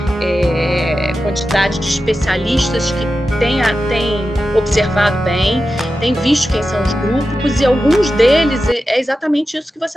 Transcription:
Already playing: C#3 D#3 F3 G#3 C4 F4
0.07 C#2 G#3, kick, closed hi-hat
0.37 G#3
0.41 C2 C3 D#3 F#3 A#3 C4, kick, closed hi-hat
0.45 D#4
0.78 A#3, closed hi-hat
1.14 F#3 A#3, closed hi-hat
1.49 F1 F2 D#3 F3 A3 G#4, clap, closed hi-hat
1.53 C#4
1.85 C#4, closed hi-hat
2.21 F1 F3 A3, kick, closed hi-hat
2.54 A#2 D#3 F3 G#3, kick, closed hi-hat
2.58 A#1 C#4 C5
2.92 G#3, closed hi-hat
3.28 D#3 G#3, kick, closed hi-hat
3.63 G#3, clap, closed hi-hat
4.00 C#4, closed hi-hat
4.35 F1 G#3, kick, closed hi-hat
4.68 D3 F#3 G#3, kick, closed hi-hat
4.73 E1 B2 E3 F#3 C#5
5.07 G#4, closed hi-hat
5.43 A#3 D4, kick, closed hi-hat
5.78 E3 G#4, clap, closed hi-hat
6.15 E3 C#5, closed hi-hat
6.50 E1 F#3 G#4, kick, closed hi-hat
6.82 A2 E3 G#3 C#5 A5, kick, closed hi-hat
6.87 A1 B3 C#4
7.21 B3, closed hi-hat
7.39 C#4
7.56 G#3, kick, closed hi-hat
7.91 C#4, clap, closed hi-hat
8.28 E4, closed hi-hat
8.64 F#1 G#3 C#4, kick, closed hi-hat

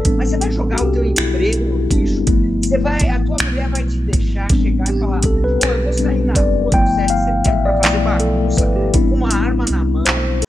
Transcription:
Already playing: A4
0.05 A1 G3 B3 C4 D4, kick, closed hi-hat
0.41 closed hi-hat
0.73 F#4
0.78 C2 G4, closed hi-hat
1.16 B1 E4, finger snap, closed hi-hat
1.53 closed hi-hat
1.91 F#1 G3 B3 C4 D4, kick, closed hi-hat
2.27 G1 F3 A3 B3 E4, kick, closed hi-hat
2.63 closed hi-hat
2.99 A1, kick, closed hi-hat
3.38 B1, finger snap, closed hi-hat
3.75 closed hi-hat
4.13 G#1, kick, closed hi-hat
4.49 A1 G3 B3 C4 D4, kick, closed hi-hat
4.86 G4, closed hi-hat
5.23 C2 A4, kick, closed hi-hat
5.44 B4
5.61 B1, finger snap, closed hi-hat
5.97 G3 B3 C4 D4, closed hi-hat
6.35 F#1 D5, kick, closed hi-hat
6.72 G1 F3 A3 B3 E4 G5, kick, closed hi-hat
7.08 F5, closed hi-hat
7.44 A1 E5, kick, closed hi-hat
7.65 D5
7.83 B1 F3 A3 B3 E4, clap, closed hi-hat
8.20 A4, closed hi-hat
8.57 G#1 B4, kick, closed hi-hat
8.76 G4
8.94 A1 G3 B3 C4 D4 E4, kick, closed hi-hat
9.31 closed hi-hat
9.67 C2, closed hi-hat
10.05 B1 C5, clap, closed hi-hat

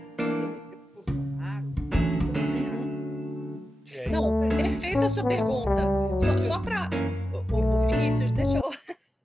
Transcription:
0.19 E3 A#3 D4
1.07 C#3
1.77 D3
1.92 D3 E3 F#3 A3 C#4
2.20 D3
2.34 D3 F#3 A3 C#4
4.06 D2 A3
4.50 D3 F#3 A3 C#4
4.77 muted upright bass stroke
4.92 A1 C#4
5.24 B3
5.38 A3
5.50 C#2
5.63 C2 G3
5.78 C#2
6.10 F#3
6.21 G2 G3 B3 E4
6.63 F#2
6.92 E3 A#3 C#4
7.49 B1 A3
7.92 A#1 F#3 A3 D4
8.35 F#1 C#4

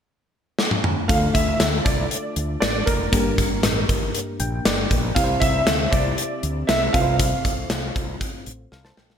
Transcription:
0.59 snare
0.71 high tom
0.84 mid tom
1.08 D2 D3 A3 D4 F4 A4 F5, kick, closed hi-hat
1.34 D2 E5, kick, closed hi-hat
1.60 D2, snare, closed hi-hat
1.85 C2 D5, kick, closed hi-hat
2.11 closed hi-hat
2.36 D2, closed hi-hat
2.60 A1 D5, snare, closed hi-hat
2.86 F1 A#4, kick, closed hi-hat
3.12 G1 G2 A#3 D4 G4 A4, kick, closed hi-hat
3.20 A#4
3.38 G1, kick, closed hi-hat
3.63 A1, snare, closed hi-hat
3.89 G1, kick, closed hi-hat
4.15 closed hi-hat
4.40 A#1 G5, closed hi-hat
4.65 G1 D5, snare, closed hi-hat
4.91 A#1, kick, closed hi-hat
5.15 C2 C3 C4 E4 G4 A#4 F5, kick, closed hi-hat
5.24 C5
5.40 C2 E5, kick, closed hi-hat
5.67 D2, snare, closed hi-hat
5.91 C2 D5, kick, closed hi-hat
6.18 closed hi-hat
6.43 D2, closed hi-hat
6.67 C2 E5, snare, closed hi-hat
6.93 C2 C3 C4 F4 A4 B4 F5, kick, closed hi-hat
7.01 C5
7.20 kick, closed hi-hat
7.45 C2, kick, closed hi-hat
7.70 C2, snare, closed hi-hat
7.96 C2, kick, closed hi-hat
8.21 kick, closed hi-hat
8.46 A1, closed hi-hat
8.72 C2 A4 F5, snare
8.85 C5 A5, snare
8.97 A#1 G5, snare
9.10 A4 F5, snare

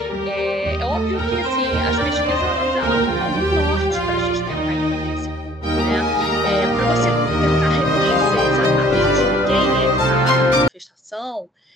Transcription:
0.10 D#2 G3 G4 A#4
0.37 C5 A#5
0.64 D#2 G3 G4 D#5
0.91 A3 A4 A#5
1.18 D#2 A#3 A#4 G5 A#5
1.31 D#2 D#5
1.45 C4 C5
1.72 D#2 A#3 A#4 A#5
1.86 D#2 D#5
2.00 D#2 D4 D5 G5
2.13 D#2 D#5
2.27 D#2 C4 C5 D#5 A5
2.41 D#2 D#5
2.55 F5
2.81 D2 A#3 A#4 G5 G#5
2.96 D2 D5
3.09 D2 F3 F4 F5
3.23 D2 D5
3.36 D#2 G3 G4 G5
3.92 A#1 F3 F4 D5 F5
4.20 D5
4.49 D#2 D#3 D#4 D#5 G5
5.62 D#2 G3 A#3 D#4 G4 A#4 G5 D#6
5.76 A#3 G4 D#5 A#5
5.90 G3 G#3 D#4 A#4 G#5
6.04 A#3 G4 D#5
6.18 D#2 G3 A#3 D#4 A#4 A#5
6.32 A#3 G4 D#5
6.45 G3 D#4 A#4 G5
6.59 A#3 G4 D#5
6.73 A#1 A#2 F3 G#3 D4 F4 G#4 A#4 F5 D6
6.87 A#3 F4 G#4 D5
7.00 D3 G#3 D4 F4 A#4 D5
7.14 A#3 F4 G#4 D5
7.27 D#2 D#3 A#3 D#4 G4 A#4 D#5 D#6
7.41 G3 A#3 G4 D#5
7.54 A#3 D#4 A#4
7.68 G3 A#3 G4 D#5
7.81 C2 C3 D#3 G3 D#4 C5 D#5
7.95 G3 C4 G4 D#5
8.09 D#3 F3 D#4 C5 F5
8.21 G3 G#3 C4 G4 D#5 G#5
8.34 C2 C3 D#3 G3 D#4 C5 G5
8.50 G3 C4 G4 D#5
8.62 D#3 D#4 C5 D#5
8.76 C3 G3 C4 G4 C5 D#5
8.89 G1 G2 D3 F3 F4 B4 D5 F6
9.04 G3 D4 G4 D5
9.16 B2 F3 F4 B4
9.31 G3 D4 G4 D5
9.45 C2 C3 G3 D#4 G4 C5 D#6
9.59 D#3 C4 G4 D#5
9.72 G3 D#4 C5
9.86 D#3 C4 G4 D#5
9.99 C2 C3 F3 A3 C4 D#4 F4 A4 A5 F6
10.27 C4 C6
10.53 A#1 A#2 D3 D4 F4 G4 A#4 D6

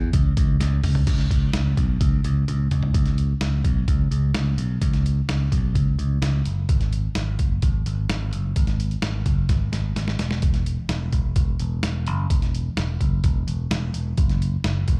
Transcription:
0.13 C#2, kick, closed hi-hat
0.37 C#2, kick, closed hi-hat
0.60 C#2, snare, closed hi-hat
0.84 C#2, mid tom, open hi-hat
0.95 floor tom
1.07 C#2, kick, closed hi-hat, crash
1.19 snare
1.31 C#2, kick, closed hi-hat
1.53 C#2, snare, closed hi-hat
1.77 B1, kick, closed hi-hat
2.01 C#2, kick, closed hi-hat
2.24 C#2, closed hi-hat
2.48 C#2, closed hi-hat, high tom
2.71 C#2, closed hi-hat, mid tom
2.83 floor tom
2.94 C#2, kick, closed hi-hat
3.06 snare, closed hi-hat
3.18 closed hi-hat
3.41 C#2, snare, closed hi-hat
3.64 B1, kick, closed hi-hat
3.88 C#2, kick, closed hi-hat
4.11 C#2, closed hi-hat
4.35 C#2, snare, closed hi-hat
4.58 B1, closed hi-hat
4.82 C#2, kick, closed hi-hat
4.94 snare, closed hi-hat
5.06 closed hi-hat
5.29 C#2, snare, closed hi-hat
5.52 B1, kick, closed hi-hat
5.75 C#2, kick, closed hi-hat
5.99 C#2, closed hi-hat
6.22 C#2, snare, closed hi-hat
6.45 F#1, closed hi-hat
6.69 G#1, kick, closed hi-hat
6.81 snare, closed hi-hat
6.93 closed hi-hat
7.15 G#1, snare, closed hi-hat
7.39 F#1, kick, closed hi-hat
7.62 G#1, kick, closed hi-hat
7.86 G#1, closed hi-hat
8.09 G#1, snare, closed hi-hat
8.33 F#1, closed hi-hat
8.56 G#1, kick, closed hi-hat
8.67 snare, closed hi-hat
8.80 closed hi-hat
8.91 closed hi-hat
9.02 G#1, snare, closed hi-hat
9.26 F#1, kick, closed hi-hat
9.49 G#1, kick, snare, closed hi-hat
9.72 G#1, snare, closed hi-hat
9.96 G#1, snare, closed hi-hat
10.08 snare
10.19 E1, snare, closed hi-hat
10.31 snare
10.42 kick, closed hi-hat
10.54 snare, closed hi-hat
10.66 closed hi-hat
10.89 E1, snare, closed hi-hat
11.13 E1, kick, closed hi-hat
11.36 E1, kick, closed hi-hat
11.60 E1, closed hi-hat
11.83 E1, snare, closed hi-hat
12.07 F#1, closed hi-hat
12.30 E1, kick, closed hi-hat
12.42 snare, closed hi-hat
12.55 closed hi-hat
12.77 E1, snare, closed hi-hat
13.01 F#1, kick, closed hi-hat
13.24 E1, kick, closed hi-hat
13.47 E1, closed hi-hat
13.71 E1, snare, closed hi-hat
13.94 E1, closed hi-hat
14.17 F#1, kick, closed hi-hat
14.29 snare, closed hi-hat
14.42 closed hi-hat
14.64 F#1, snare, closed hi-hat
14.88 E1, kick, closed hi-hat

